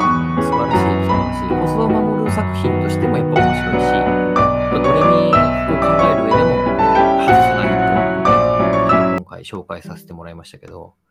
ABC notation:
X:1
M:3/4
L:1/8
Q:1/4=181
K:B
V:1 name="Grand piano"
c'3 b a2 | b6- | b4- b z | [K:Bm] [Ff]6 |
[dd']3 [cc'] [dd']2 | [ee']3 [dd'] [cc']2 | [Bb]3 [Aa] [Gg]2 | [Ff]6 |
[dd']3 [cc'] [ee']2 |]
V:2 name="Grand piano"
E,,2 [E,CG]2 [F,,E,CF]2 | B,,,2 [D,B,F]2 [D,B,F]2 | F,,2 [D,B,F]2 [D,B,F]2 | [K:Bm] B,,,2 [F,B,D]2 [F,B,D]2 |
B,,,2 [F,B,D]2 [F,B,D]2 | B,,,2 [G,CE]2 [G,CE]2 | B,,,2 [G,CE]2 [G,CE]2 | ^A,,,2 [F,CE]2 [F,CE]2 |
^A,,,2 [F,CE]2 [F,CE]2 |]